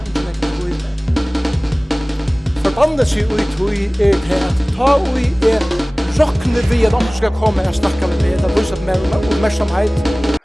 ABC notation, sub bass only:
X:1
M:4/4
L:1/16
Q:"Swing 16ths" 1/4=162
K:C#m
V:1 name="Sub bass" clef=bass
G,,,8- G,,,3 D,, B,,,4 | G,,,12- G,,, D,,, D,,,2 | G,,,8 B,,,4- B,,, A,,,3 | B,,,12- B,,, F,,, F,,,2 |
B,,,12- B,,,2 =D,,2 | C,,12- C,, G,,, G,,,2 | C,,12- C,, B,,,3 |]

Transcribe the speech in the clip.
ungen leken gå inn med. Forbandet seg ui tog er til at ta ui er råkne vi at ongen skal komme og snakka vi med, eller vise mer oppmerksomhet,